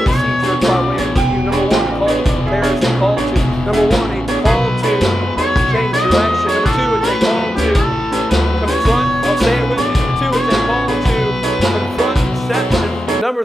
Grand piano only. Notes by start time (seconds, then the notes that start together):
0.42 D4 F#4 G#4 C#5
0.95 D4 F#4 G#4 C#5
1.50 D4 F#4 G#4 C#5
2.06 D4 F#4 G#4 C#5
2.62 D4 F#4 G#4 C#5
3.16 D4 F#4 G#4 C#5
3.73 D4 F#4 G#4 E5
4.28 D4 F#4 G#4 C#5
4.83 D#4 G#4 A4 C#5
5.37 D#4 G#4 A4 C#5
5.93 D#4 G#4 A4 C#5
6.46 D#4 G#4 A4 C#5
7.02 C#4 F#4 G4 B4
7.56 C#4 F#4 G4 B4
8.11 C#4 F#4 G4 B4
8.67 C#4 F#4 G4 B4
9.22 D4 F#4 G#4 C#5
9.76 D4 F#4 G#4 C#5
10.32 D4 F#4 G#4 B4
10.87 D4 F#4 G#4 C#5
11.43 D#4 G#4 A4 C#5
11.98 D#4 G#4 A4 C#5
12.53 D#4 G#4 A4 C#5
12.72 B5
13.07 D#4 G#4 A4 C#5